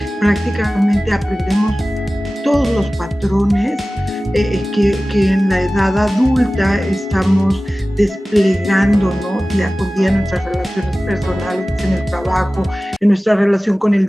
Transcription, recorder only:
Already playing: G#5
0.66 F#5
0.95 E5
1.23 F#5
1.52 G#5
1.80 E5
2.09 E5
3.51 F#5
4.37 G#5
5.51 A5
6.37 F#5
6.55 E5
8.09 E5
8.38 E5
8.95 G#5
10.09 E5
10.38 F#5
10.66 G#5
10.95 E5
11.24 E5
12.66 F#5

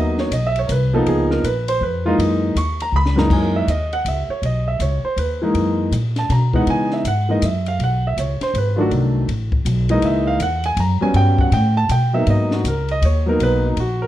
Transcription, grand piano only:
Already playing: F#3 A#3 B3 D#4 D#5
0.20 C#5
0.33 D#5
0.47 E5
0.59 C#5
0.67 A#4
0.72 B4
0.93 F3 A#3 B3 D#4 A4
1.08 G#4
1.31 A#4
1.45 B4
1.69 C5
1.83 B4
2.05 E3 G#3 A#3 D#4 F4
2.57 C#6
2.82 A#5
2.96 B5
3.16 F#2 E3 G#3 A#3 D#4 A#5
3.33 G#5
3.56 E5
3.70 D#5
3.93 F#5
4.08 E5
4.30 C#5
4.45 D#5
4.68 E5
4.82 C#5
5.05 C5
5.19 B4
5.42 E3 G#3 A#3 D#4
6.19 A5
6.32 A#5
6.54 E3 G#3 B3 D#4 F#5
6.70 G#5
6.93 E5
7.08 F#5
7.29 E3 G#3 A#3 D#4 D#5
7.45 E5
7.68 F5
7.84 F#5
8.07 E5
8.19 C#5
8.43 C5
8.58 B4
8.76 D#3 F#3 A3 D4 F4
8.81 F#4
9.90 E3 G#3 A#3 D#4 D#5
10.05 E5
10.27 F5
10.42 F#5
10.66 G#5
10.80 A#5
11.01 F#3 G3 B3 C#4 G#5
11.16 G5
11.41 F#5
11.54 G5
11.77 A5
11.91 G5
12.13 F#3 A#3 B3 D#4 E5
12.30 D#5
12.54 F#4
12.68 A#4
12.91 D#5
13.05 C#5
13.26 F#3 A#3 B3 D#4 A#4
13.43 B4
13.66 D#4
13.80 F#4
14.02 A#4

